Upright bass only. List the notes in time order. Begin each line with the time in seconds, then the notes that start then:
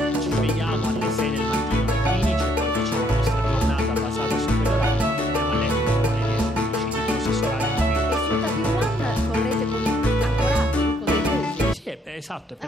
Already playing: D2
0.31 A1
0.84 D2
1.70 A1
2.22 D2
3.09 A1
3.61 D2
4.48 A1
5.00 D2
5.86 A1
6.38 D2
7.25 A1
7.77 D2
8.64 A1
9.16 D2
10.03 A1
10.55 D2
11.07 D2
11.25 D2
11.59 A1